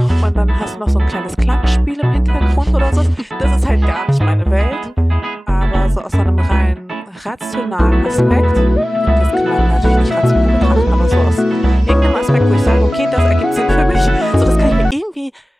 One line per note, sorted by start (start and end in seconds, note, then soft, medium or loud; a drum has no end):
0.09 0.31 E2 loud
0.09 0.25 F#3 medium
0.09 0.23 B3 medium
0.09 0.22 E4 medium
0.09 0.22 A4 medium
0.23 muted clean electric guitar stroke soft
0.35 0.57 B1 medium
0.35 muted clean electric guitar stroke soft
0.48 0.59 F#3 soft
0.48 0.60 B3 soft
0.48 0.60 E4 medium
0.48 0.60 A4 medium
0.61 0.77 F#3 medium
0.61 0.74 B3 medium
0.61 0.74 E4 medium
0.61 0.73 A4 loud
0.74 muted clean electric guitar stroke medium
0.86 1.08 C#2 medium
0.86 muted clean electric guitar stroke soft
1.00 1.10 F#3 soft
1.00 1.11 B3 medium
1.00 1.12 E4 medium
1.00 1.11 A4 medium
1.12 1.28 F#3 medium
1.12 1.26 B3 medium
1.12 1.25 E4 medium
1.12 1.24 A4 loud
1.26 muted clean electric guitar stroke soft
1.38 1.59 A#1 medium
1.38 muted clean electric guitar stroke soft
1.51 1.62 F#3 soft
1.51 1.62 B3 medium
1.51 1.63 E4 medium
1.51 1.63 A4 medium
1.63 1.85 B1 loud
1.63 1.79 F#3 medium
1.63 1.77 B3 medium
1.63 1.77 E4 loud
1.63 1.76 A4 loud
1.77 muted clean electric guitar stroke soft
1.89 muted clean electric guitar stroke soft
2.02 2.13 B2 medium
2.02 2.13 F#3 medium
2.02 2.14 B3 medium
2.02 2.14 E4 medium
2.02 2.14 A4 medium
2.15 2.36 B1 loud
2.28 2.39 F#3 soft
2.28 2.40 B3 medium
2.28 2.40 E4 medium
2.28 2.40 B4 medium
2.40 2.62 C#2 loud
2.40 2.56 F#3 medium
2.40 2.54 B3 medium
2.40 2.53 E4 medium
2.40 2.54 B4 loud
2.54 muted clean electric guitar stroke soft
2.66 2.88 B1 medium
2.66 muted clean electric guitar stroke soft
2.79 2.90 F#3 medium
2.79 2.91 B3 medium
2.79 2.91 E4 medium
2.79 2.92 A4 medium
2.91 3.13 E2 medium
2.91 muted clean electric guitar stroke soft
3.05 muted clean electric guitar stroke soft
3.17 muted clean electric guitar stroke soft
3.31 3.42 F#3 soft
3.31 3.42 B3 medium
3.31 3.43 E4 medium
3.31 3.44 A4 medium
3.43 3.64 C2 medium
3.43 3.56 F#3 medium
3.43 3.56 B3 medium
3.43 3.56 E4 medium
3.43 3.56 B4 medium
3.57 muted clean electric guitar stroke soft
3.69 3.90 C#2 loud
3.69 muted clean electric guitar stroke soft
3.82 3.93 G#3 medium
3.82 3.94 B3 medium
3.82 3.94 E4 medium
3.82 3.96 G#4 medium
3.94 4.07 G#3 medium
3.94 4.07 B3 medium
3.94 4.08 E4 medium
3.94 4.08 B4 medium
4.08 4.18 C#3 loud
4.08 muted clean electric guitar stroke soft
4.20 4.42 G#2 loud
4.20 4.36 G#3 medium
4.20 4.33 B3 medium
4.20 4.33 E4 medium
4.20 4.32 G#4 medium
4.33 muted clean electric guitar stroke soft
4.45 4.67 C#2 medium
4.45 muted clean electric guitar stroke soft
4.59 4.70 G#3 medium
4.59 4.71 B3 medium
4.59 4.71 E4 medium
4.59 4.70 G#4 medium
4.71 4.87 G#3 medium
4.71 4.85 B3 medium
4.71 4.84 E4 medium
4.71 4.84 G#4 medium
4.85 muted clean electric guitar stroke soft
4.97 5.18 E2 medium
4.97 muted clean electric guitar stroke soft
5.10 5.21 G#3 medium
5.10 5.22 B3 soft
5.10 5.22 E4 medium
5.10 5.22 G#4 medium
5.22 5.38 G#3 medium
5.22 5.36 B3 medium
5.22 5.35 E4 medium
5.22 5.35 G#4 medium
5.36 muted clean electric guitar stroke soft
5.48 5.70 F#1 loud
5.48 muted clean electric guitar stroke soft
5.61 5.72 A3 soft
5.61 5.73 C#4 medium
5.61 5.73 E4 medium
5.61 5.73 A4 medium
5.73 5.95 F#1 loud
5.73 5.90 A3 medium
5.73 5.87 C#4 medium
5.73 5.86 E4 medium
5.73 5.86 A4 medium
5.87 muted clean electric guitar stroke soft
5.99 muted clean electric guitar stroke soft
6.12 6.23 F#2 loud
6.12 6.23 A3 soft
6.12 6.24 C#4 medium
6.12 6.24 E4 medium
6.12 6.24 A4 medium
6.24 6.46 E2 medium
6.24 muted clean electric guitar stroke soft
6.38 6.49 A3 soft
6.38 6.49 C#4 soft
6.38 6.50 E4 soft
6.38 6.50 B4 medium
6.50 6.72 C#2 loud
6.50 6.66 A3 medium
6.50 6.64 C#4 medium
6.50 6.64 E4 medium
6.50 6.64 B4 medium
6.64 muted clean electric guitar stroke soft
6.76 muted clean electric guitar stroke soft
6.90 7.01 A3 medium
6.90 7.01 C#4 medium
6.90 7.01 E4 medium
6.90 7.02 A4 medium
7.02 muted clean electric guitar stroke soft
7.15 muted clean electric guitar stroke soft
7.27 muted clean electric guitar stroke soft
7.41 7.51 A3 soft
7.41 7.52 C#4 soft
7.41 7.53 E4 medium
7.41 7.52 A4 soft
7.53 7.69 A3 medium
7.53 7.67 C#4 medium
7.53 7.66 E4 medium
7.53 7.66 B4 medium
7.66 muted clean electric guitar stroke soft
7.79 8.00 B1 loud
7.79 11.85 B2 medium
7.79 8.02 A3 loud
7.79 11.85 A3 medium
7.79 8.02 B3 medium
7.79 13.65 E4 medium
7.79 8.02 E4 medium
7.79 8.02 F#4 medium
7.79 8.02 B4 loud
7.79 muted clean electric guitar stroke soft
7.92 8.03 F#3 medium
7.92 8.03 B3 medium
7.92 8.04 E4 medium
7.92 8.04 A4 medium
8.04 8.17 F#3 medium
8.04 8.17 B3 medium
8.04 8.17 E4 medium
8.04 8.16 A4 medium
8.04 8.77 B4 loud
8.18 8.28 B2 loud
8.18 8.79 A3 medium
8.18 8.79 B3 medium
8.18 8.79 E4 medium
8.18 8.79 F#4 medium
8.18 8.80 B4 medium
8.18 muted clean electric guitar stroke medium
8.30 8.52 E2 loud
8.30 muted clean electric guitar stroke soft
8.43 8.54 F#3 medium
8.43 8.55 B3 medium
8.43 8.55 E4 medium
8.43 8.55 A4 medium
8.55 8.77 B1 medium
8.55 8.71 F#3 medium
8.55 8.69 B3 medium
8.55 8.68 E4 loud
8.55 8.68 A4 loud
8.69 muted clean electric guitar stroke medium
8.76 8.84 D#5 medium
8.81 9.35 E5 loud
8.81 muted clean electric guitar stroke medium
8.95 muted clean electric guitar stroke medium
9.07 9.28 C#2 medium
9.07 9.21 F#3 medium
9.07 9.21 B3 medium
9.07 9.20 E4 medium
9.07 9.20 A4 medium
9.21 9.31 F#3 soft
9.21 9.32 B3 medium
9.21 9.32 E4 medium
9.21 9.32 B4 medium
9.32 9.64 A3 medium
9.32 9.64 B3 medium
9.32 9.64 E4 medium
9.32 9.64 F#4 medium
9.32 9.64 B4 medium
9.32 9.85 F#5 loud
9.46 9.56 F#3 medium
9.46 9.57 B3 medium
9.46 9.58 E4 medium
9.46 9.59 A4 medium
9.58 9.80 A#1 medium
9.58 9.71 F#3 medium
9.58 9.71 B3 medium
9.58 9.71 E4 medium
9.58 9.70 A4 medium
9.72 muted clean electric guitar stroke medium
9.84 10.05 B1 loud
9.84 10.07 A3 medium
9.84 10.07 B3 medium
9.84 10.08 E4 medium
9.84 10.08 F#4 medium
9.84 10.08 B4 loud
9.84 9.96 F#5 loud
9.84 muted clean electric guitar stroke soft
9.97 10.08 F#3 medium
9.97 10.09 B3 medium
9.97 10.09 E4 medium
9.97 10.11 A4 medium
10.09 10.22 F#3 medium
10.09 10.23 B3 medium
10.09 10.22 E4 medium
10.09 10.22 B4 medium
10.09 10.64 E5 loud
10.22 10.33 B2 medium
10.22 10.84 A3 medium
10.22 10.84 B3 medium
10.22 10.84 E4 medium
10.22 10.84 F#4 medium
10.22 10.29 A4 medium
10.22 muted clean electric guitar stroke medium
10.30 10.87 B4 loud
10.34 10.57 B1 loud
10.34 muted clean electric guitar stroke soft
10.48 10.59 F#3 medium
10.48 10.60 B3 medium
10.48 10.60 E4 medium
10.48 10.60 A4 medium
10.60 10.82 C#2 loud
10.60 10.77 F#3 medium
10.60 10.74 B3 medium
10.60 10.74 E4 medium
10.60 10.73 A4 medium
10.60 10.75 C#5 loud
10.74 11.29 B4 medium
10.74 muted clean electric guitar stroke medium
10.86 11.08 B1 loud
10.86 muted clean electric guitar stroke soft
11.00 muted clean electric guitar stroke soft
11.11 11.33 E2 medium
11.11 11.26 F#3 medium
11.11 11.25 B3 medium
11.11 11.24 E4 medium
11.11 11.24 A4 loud
11.25 11.36 F#3 soft
11.25 11.37 B3 medium
11.25 11.37 E4 medium
11.25 11.37 A4 medium
11.29 11.48 A4 medium
11.37 11.69 A3 medium
11.37 11.69 B3 medium
11.37 11.69 E4 medium
11.37 11.69 F#4 medium
11.37 11.69 B4 medium
11.37 muted clean electric guitar stroke soft
11.51 11.62 F#3 medium
11.51 11.62 B3 medium
11.51 11.63 E4 medium
11.51 11.62 A4 medium
11.63 11.85 C2 loud
11.63 11.79 F#3 medium
11.63 11.77 B3 medium
11.63 11.76 E4 loud
11.63 11.75 A4 loud
11.77 muted clean electric guitar stroke soft
11.88 12.11 C#2 loud
11.88 13.67 C#3 medium
11.88 12.12 B3 loud
11.88 13.67 B3 medium
11.88 12.12 C#4 medium
11.88 12.12 E4 medium
11.88 12.12 G#4 medium
11.88 12.12 C#5 loud
11.88 muted clean electric guitar stroke soft
12.02 12.13 G#3 medium
12.02 12.14 B3 medium
12.02 12.14 E4 medium
12.02 12.15 G#4 loud
12.14 12.27 G#3 medium
12.14 12.28 B3 medium
12.14 12.28 E4 medium
12.14 12.27 G#4 medium
12.14 12.88 B4 medium
12.28 12.39 C#3 loud
12.28 12.89 B3 medium
12.28 12.89 C#4 medium
12.28 12.89 E4 medium
12.28 12.89 G#4 medium
12.28 12.89 C#5 medium
12.28 muted clean electric guitar stroke medium
12.40 12.62 G#2 loud
12.40 muted clean electric guitar stroke soft
12.54 12.65 G#3 medium
12.54 12.65 B3 medium
12.54 12.66 E4 medium
12.54 12.65 G#4 medium
12.66 12.88 C#2 loud
12.66 12.82 G#3 loud
12.66 12.79 B3 loud
12.66 12.79 E4 loud
12.66 12.78 G#4 loud
12.79 muted clean electric guitar stroke soft
12.92 13.45 E5 loud
12.92 muted clean electric guitar stroke soft
13.05 muted clean electric guitar stroke medium
13.17 13.39 E2 medium
13.17 13.31 G#3 medium
13.17 13.31 B3 medium
13.17 13.30 E4 medium
13.17 13.30 G#4 loud
13.30 13.41 G#3 medium
13.30 13.42 B3 medium
13.30 13.42 E4 medium
13.30 13.42 B4 medium
13.42 13.68 B3 medium
13.42 13.67 C#4 medium
13.42 13.67 E4 medium
13.42 13.69 G#4 medium
13.42 13.68 C#5 medium
13.42 13.94 F#5 loud
13.42 muted clean electric guitar stroke medium
13.56 13.68 G#3 medium
13.56 13.69 B3 medium
13.56 13.69 E4 medium
13.56 13.70 G#4 medium
13.68 13.90 F#1 loud
13.68 14.91 E3 medium
13.68 14.20 A3 medium
13.68 13.81 A3 medium
13.68 14.91 A3 medium
13.68 14.20 C#4 medium
13.68 13.82 C#4 medium
13.68 14.20 E4 medium
13.68 13.82 E4 medium
13.68 14.20 F#4 medium
13.68 14.91 F#4 medium
13.68 13.81 A4 medium
13.68 14.20 C#5 medium
13.82 muted clean electric guitar stroke soft
13.94 14.15 F#1 loud
13.94 14.22 F#5 loud
13.94 muted clean electric guitar stroke medium
14.08 14.19 A3 medium
14.08 14.19 C#4 medium
14.08 14.20 E4 medium
14.08 14.21 A4 medium
14.20 14.33 A3 medium
14.20 14.33 C#4 medium
14.20 14.33 E4 medium
14.20 14.33 B4 medium
14.20 14.73 D#5 loud
14.33 14.44 F#2 loud
14.33 14.91 A3 medium
14.33 14.91 C#4 medium
14.33 14.91 E4 medium
14.33 14.91 F#4 medium
14.33 14.91 C#5 medium
14.33 muted clean electric guitar stroke medium
14.45 14.67 A1 loud
14.45 muted clean electric guitar stroke soft
14.59 14.69 A3 medium
14.59 14.70 C#4 medium
14.59 14.71 E4 medium
14.59 14.70 A4 medium
14.71 14.91 F#1 loud
14.71 14.87 A3 loud
14.71 14.85 C#4 medium
14.71 14.84 E4 loud
14.71 14.83 A4 loud
14.71 14.84 E5 loud
14.84 14.91 F#5 loud
14.84 muted clean electric guitar stroke soft